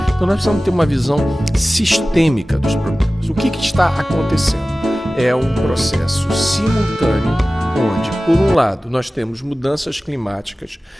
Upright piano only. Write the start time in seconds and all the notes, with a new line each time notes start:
0.44 E4 F#4 A4 C#5
1.18 E4 G#4 A4 C#5
1.91 E4 G#4 A4 C#5
2.50 A4 C#5
2.64 E4 G#4 A4 C#5
3.37 E4 G#4 A4 C#5
4.10 E4 F#4 A4 C#5
4.83 E4 F#4 A4 C#5
5.42 A4 C#5
5.57 E4 F#4 A4 C#5
6.29 E4 F#4 A4 C#5
7.03 C#4 E4 A4 C#5
7.76 C#4 E4 A4 C#5
8.34 A4 C#5
8.49 C#4 E4 A4 C#5